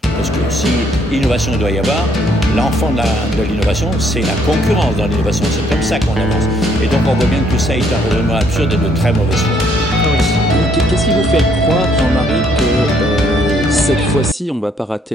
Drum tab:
CC |----------------|----------------|----------------|----------------|
SD |----o-------o---|----o-------o---|----o-------o---|----o-----------|
T2 |--------o------o|--------o------o|--------o------o|-----o--o---o--o|
FT |o-o-o---o-o--o--|o-o-o---o-o--o--|o-o-o---o-o--o--|o-o-o---o-o--o--|
BD |o-----o-o-------|o-----o-o-------|o-----o-o-------|o-----o-o-------|

CC |x---------------|----------------|
SD |----o-----------|----o-----------|
T2 |-----o------o---|-----o------o---|
FT |o--o--o-o--o---o|o--o--o-o--o---o|
BD |o---o---o---o---|o---o---o---o---|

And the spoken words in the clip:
Parce que si innovation doit y avoir, l'enfant de l'innovation, c'est la concurrence dans l'innovation. C'est comme ça qu'on avance. Et donc, on voit bien que tout ça est un raisonnement absurde et de très mauvaise foi. Fabrice. Qu'est-ce qui vous fait croire, Jean-Marie, que euh, cette fois-ci, on ne va pas rater